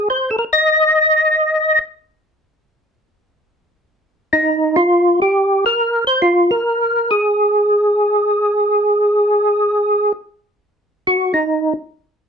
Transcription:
X:1
M:4/4
L:1/16
Q:"Swing" 1/4=137
K:Ab
V:1 name="Tonewheel organ"
c3/2 =A/2 B2 e12 | z16 | z6 E4 F4 G2- | G2 B4 c2 F2 B6 |
A16- | A12 z4 | z4 _G2 E4 z6 |]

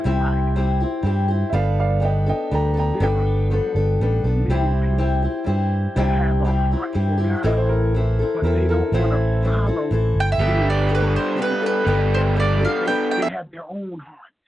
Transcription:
X:1
M:3/4
L:1/16
Q:1/4=122
K:Gmix
V:1 name="Tonewheel organ"
z12 | z12 | z12 | z12 |
z12 | z12 | z12 | [Agb]12- |
[Agb]12 |]
V:2 name="Upright piano"
z12 | [def]2 [df]2 [_eg]2 [eg]2 [g_b]2 [gb]2 | g8- g2 z2 | z12 |
z12 | _e c _B6 B2 B2 | c4 z8 | z12 |
z12 |]
V:3 name="Mandolin"
z12 | z12 | z12 | z12 |
z12 | z12 | z8 z2 g e- | e2 d2 B2 c2 B2 B2- |
B2 c2 d2 f2 g2 g e |]
V:4 name="Steel-string acoustic guitar"
[C,G,CEG]4 [G,CEG]2 [CEG]2 [G,CEG]2 [CEG]2 | [G,B,DA]4 [G,B,DA]2 [B,DA]2 [G,B,DA]2 [B,DA]2 | [G,B,DA]4 [G,B,DA]2 [B,DA]2 [G,B,DA]2 [B,DA]2 | [C,G,CEG]4 [G,CEG]2 [CEG]2 [G,CEG]4 |
[C,G,CEG]4 [G,CEG]2 [CEG]2 [G,CEG]2 [CEG]2 | [A,,E,CEA]4 [E,CEA]2 [CEA]2 [E,CEA]2 [CEA]2 | [A,,E,CEA]4 [E,CEA]2 [CEA]2 [E,CEA]4 | [G,B,DA]4 [G,B,DA]4 [G,B,DA]2 [B,DA]2 |
[G,B,DA]4 [G,B,DA]2 [B,DA]2 [G,B,DA]4 |]
V:5 name="Overdriven electric guitar"
z12 | z12 | z12 | z12 |
z12 | z12 | z12 | [G,B,DG]12 |
[G,B,DG]12 |]
V:6 name="Fingered electric bass" clef=bass
C,,8 G,,4 | G,,,8 D,,4 | G,,,6 G,,,2 A,,,2 B,,,2 | C,,8 G,,4 |
C,,8 G,,4 | A,,,8 E,,4 | A,,,8 A,,,2 G,,,2 | G,,,8 z4 |
G,,,8 z4 |]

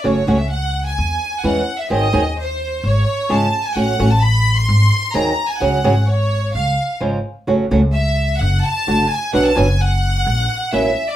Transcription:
X:1
M:4/4
L:1/16
Q:1/4=129
K:F#m
V:1 name="Violin section"
c3 e f3 g4- g f3 e | ^d4 ^B4 c4 a3 g | f3 a b3 ^b4- b ^a3 g | f4 c4 ^e4 z4 |
z4 e4 f2 a4 g2 | f a g2 f8 e3 d |]
V:2 name="Nylon-string guitar"
[C,F,A,CF]2 [C,F,A,CF]2 z8 [E,G,CE]2 z2 | [^D,F,^B,^DG]2 [D,F,B,DG]2 z8 [C,G,C^EG]2 z2 | [A,CF]2 [A,CF]2 z8 [^D,F,^B,^DG]2 z2 | [C,F,CFG]2 [C,F,CFG]2 z8 [C,^E,G,C^E]2 z2 |
[C,F,A,CF]2 [C,F,A,CF]2 z8 [D,A,DF]2 z2 | [B,,F,B,DF]2 [B,,F,B,DF]2 z8 [F,^A,CE]2 z2 |]
V:3 name="Upright bass" clef=bass
F,,,2 C,,6 E,,2 z2 E,,2 z2 | G,,,2 ^D,,6 G,,,2 z2 G,,,2 z2 | A,,,2 A,,,6 G,,,2 z2 ^D,,2 z2 | C,,2 G,,,6 C,,2 z2 G,,,2 z2 |
F,,,2 C,,6 F,,,2 z2 F,,,2 z2 | B,,,2 F,,,6 ^A,,,2 z2 A,,,2 z2 |]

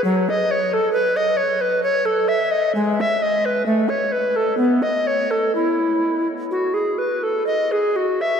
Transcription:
X:1
M:3/4
L:1/16
Q:1/4=64
K:E
V:1 name="Recorder"
F, d c A B d c B c A e d | G, e d B A, c B A B, d c A | E4 F G B A d G F e |]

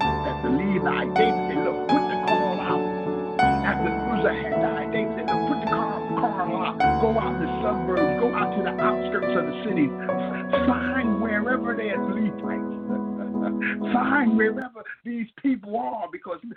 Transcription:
X:1
M:9/8
L:1/8
Q:3/8=52
K:A
V:1 name="Grand piano"
a3 f2 g a3 | f3 e2 g a3 | f3 d2 e d2 c | c3 B3 z3 |]
V:2 name="Grand piano"
D,, [F,DA] [F,DA] [F,DA] [F,DA] [F,DA] [F,DA] [F,DA] [F,DA] | C,, [E,A,A] [E,A,A] [E,A,A] [E,A,A] [E,A,A] [E,A,A] [E,A,A] [E,A,A] | D,, [F,B,F] [F,B,F] [F,B,F] [F,B,F] [F,B,F] [F,B,F] [F,B,F] [F,B,F] | E,, [G,B,E] [G,B,E] [G,B,E] [G,B,E] [G,B,E] [G,B,E] [G,B,E] [G,B,E] |]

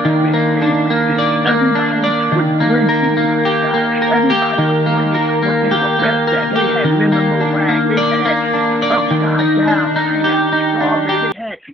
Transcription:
X:1
M:4/4
L:1/8
Q:1/4=106
K:Eb
V:1 name="Clean electric guitar"
[E,B,Dd] B, D B, d B, D d | E, B, B B, G B, B G | E, B, B B, G B, B G | E, B, D B, d B, D d |
E, E D E G E D G |]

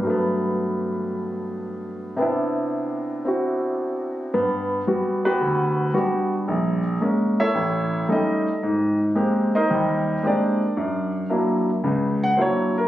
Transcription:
X:1
M:4/4
L:1/8
Q:"Swing" 1/4=112
K:G
V:1 name="Grand piano"
[G,,F,A,B,]8 | [C,B,DE]4 [CEF]4 | z3 [B,FGB]3 [G,B,DG]2- | [G,B,DG] z2 [EA_de]3 [GA^d]2- |
[GA^d] z2 [_E_Bc_e]3 [=D=d]2- | [Dd] z4 f [c^c] ^A |]
V:2 name="Grand piano"
z8 | z8 | [G,,B,]2 [G,B,F] z D,,2 [G,B,F] z | _B,,,2 [_A,_B,_D] z =A,,,2 [G,=A,^C^D] z |
_A,,2 [_A,_B,CG] z [_E,,G,]2 [A,B,CG] z | F,,2 [F,^A,DE] z [^C,,^C,]2 [F,A,DE] z |]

